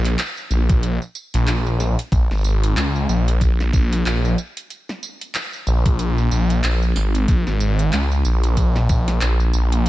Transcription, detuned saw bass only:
Already playing: A#1
0.50 A#1
1.34 A#1
2.12 A#1
2.31 G#1
2.77 C#2
3.09 A#1
3.73 A#1
4.06 A#1
5.67 A#1
6.31 A#1
6.64 A#1
6.96 G#1
7.28 A#1
7.47 G#1
7.93 C#2
8.25 A#1
8.89 A#1
9.22 A#1
9.54 A#1

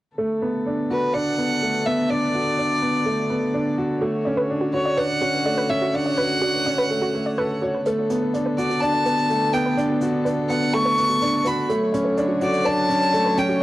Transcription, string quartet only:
0.16 D3 B3 A4
4.01 F#4 C#5
7.85 D3 B3 A4
11.69 D3 F#3 C#5

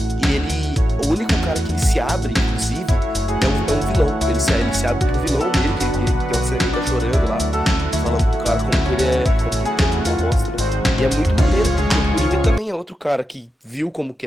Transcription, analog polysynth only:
Already playing: A3 E4 F#4 F#5
0.76 A3 E4 F#4 C#5
1.16 A3 E4 F#4 F#5
2.88 A3 E4 F#4 C#5
3.28 A3 E4 F#4 F#5
5.01 B3 D4 F#4 D5
5.41 B3 D4 F#4 F#5
7.13 A3 E4 F#4 D5
7.53 A3 E4 F#4 F#5
9.26 A3 E4 F#4 C#5
9.65 A3 E4 F#4 F#5
10.58 G#3 D#4 F#4 C5
11.38 G#3 C#4 F4 C#5
11.78 G#3 C#4 F4 C#5

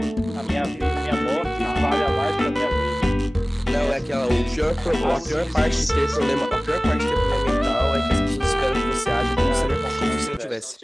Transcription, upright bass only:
0.18 F#2
0.49 A1
0.81 D2
1.44 A1
1.76 D2
2.07 G1
2.71 D2
3.03 G1
3.35 E1
3.99 B1
4.30 E1
4.62 E1
5.25 B1
5.57 E1
5.89 D2
6.52 A1
6.84 D2
7.16 G1
7.80 D2
8.11 G1
8.43 E1
9.07 B1
9.38 E1
9.70 D2
10.33 A1

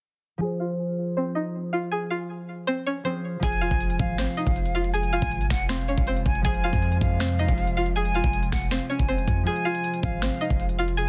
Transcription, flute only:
3.43 G#5
4.00 F5
4.93 G#5
5.50 F#5
5.69 F5
6.26 G#5
6.44 G#5
7.01 F5
7.95 G#5
8.52 F#5
8.71 F5
8.90 G#5
9.47 G#5
10.04 F5
10.97 G#5

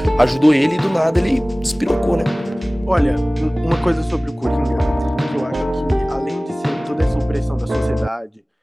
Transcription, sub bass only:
Already playing: F1
1.16 G1
1.88 A1
2.61 A1
2.98 A#1
4.44 C2
4.80 C2
5.54 F1
7.01 A#1
7.73 C2

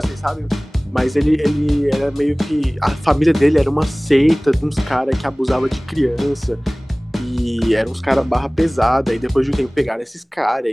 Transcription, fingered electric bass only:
0.03 G1
0.39 A1
0.75 G1
0.85 G2
0.97 G2
1.21 D2
1.45 G1
1.69 A1
2.28 F1
2.52 muted fingered electric bass stroke
2.63 G1
3.11 F1
3.35 F2
3.58 G#1
3.82 A1
4.17 A#1
4.41 muted fingered electric bass stroke
4.53 A1
4.77 A1
5.13 A1
5.48 A1
5.72 F1
5.94 C2
6.18 A1
6.42 A#1
6.66 C2
6.90 A1
7.13 A1
7.38 F1
7.62 A#1
7.86 F2
8.10 D2
8.34 D#2
8.58 F2
8.82 D2
9.05 A#1
9.29 A#1
9.53 F1
9.77 C2

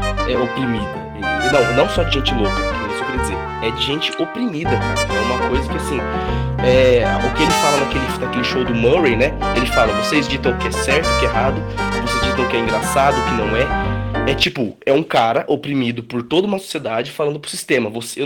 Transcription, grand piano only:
Already playing: G3 G4 G5
0.19 D4 D5 D6
0.33 A#3 A#4 A#5
0.62 G4 G5 G6
0.93 A3 A4 A5
1.23 C4 C5 C6
1.38 F#4 F#5 F#6
1.52 C4 C5 C6
1.82 G4 G5 G6
2.12 D4 D5 D6
2.27 G3 G4 G5
2.56 D4 D5 D6
2.71 A#3 A#4 A#5
3.00 G4 G5 G6
3.31 A3 A4 A5
4.65 G3 G4 G5
4.80 A#3 A#4 D5
5.09 G3 G4 G5
5.39 A#3 A#4 C5
5.69 F#3 F#4 F#5
5.98 A3 A4 C5
6.13 F#3 F#4 F#5
6.28 A#3 A#4 C5
6.58 G3 G4 G5
6.73 A#3 A#4 C5
7.02 G3 G4 G5
7.18 A#3 A#4 D5
7.47 G3 G4 G5
7.77 A#3 A#4 C5
8.06 F#3 F#4 F#5
8.36 A3 A4 C5
8.51 F#3 F#4 F#5
8.65 A#3 A#4 C5
8.96 G3 G4 G5
9.11 A#3 A#4 C5
9.41 G3 G4 G5
9.55 A#3 A#4 D5
9.86 G3 G4 G5
10.14 A#3 A#4 C5
10.44 F#3 F#4 F#5
10.73 A3 A4 C5
10.88 F#3 F#4 F#5
11.03 A#3 A#4 C5
11.34 G3 G4 G5
11.48 A#3 A#4 C5
11.79 G3 G4 G5
11.93 A#3 A#4 D5
12.22 G3 G4 G5
12.50 A#3 A#4 C5
12.82 F#3 F#4 F#5
13.10 A3 A4 C5
13.26 F#3 F#4 F#5
13.40 A#3 A#4 C5
13.70 G3 G4 G5
13.84 A#3 A#4 C5
14.13 A3 A#3 D4 F4 G4 A#4 D5

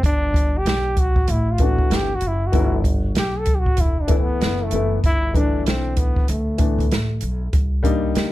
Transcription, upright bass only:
0.04 G1
0.66 B1
1.28 A1
1.78 muted upright bass stroke
1.90 G1
2.22 F#1
2.53 G1
3.16 B1
3.66 muted upright bass stroke
3.78 E1
4.29 muted upright bass stroke
4.41 F#1
4.72 F#1
5.04 G1
5.67 B1
6.16 muted upright bass stroke
6.29 D2
6.91 A1
7.22 B1
7.53 C2
8.15 D2

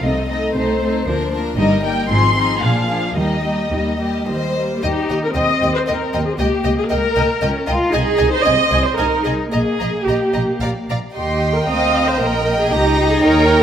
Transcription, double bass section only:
0.04 C2
0.55 C2
1.07 D2
1.58 G1
2.09 G#1
2.63 A#1
3.17 D#2
3.73 D#2
4.28 D#2
4.83 D#2
5.10 D#2
5.35 D#2
5.62 D#2
5.87 D#2
6.13 D#2
6.39 C#2
6.64 C#2
6.91 C#2
7.16 C#2
7.42 C#2
7.68 C#2
7.93 C2
8.20 C2
8.46 C2
8.72 C2
8.99 C2
9.26 C2
9.53 A#1
9.80 A#1
10.07 A#1
10.35 A#1
10.61 A#1
10.89 A#1
11.16 D#2
11.68 D2
12.20 A#1
12.72 C#2
13.24 D#2

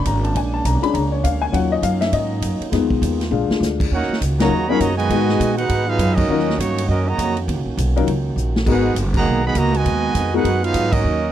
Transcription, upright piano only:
0.07 A#5
0.24 A5
0.37 G#5
0.54 A5
0.65 A#5
0.82 G#3 C#4 D4 B5
0.94 A#5
1.12 C#5
1.24 F5
1.42 G#5
1.52 F#3 C#4 F4 F#5
1.72 D#5
1.83 F5
2.01 E5
2.14 D#5
2.72 G#3 B3 D#4
3.31 G#3 D4 F4
4.40 F#3 C#4 D#4 F4 A#4
4.69 F#3 C#4 D#4 F4 A#4
5.10 G#3 B3 D#4 F#4 B4
6.30 F#3 C#4 D#4 F4 A#4
7.96 F#3 C#4 D#4 F4 A#4
8.66 G#3 B3 D#4 F#4 A#4
10.34 G#3 B3 D#4 F#4 A#4

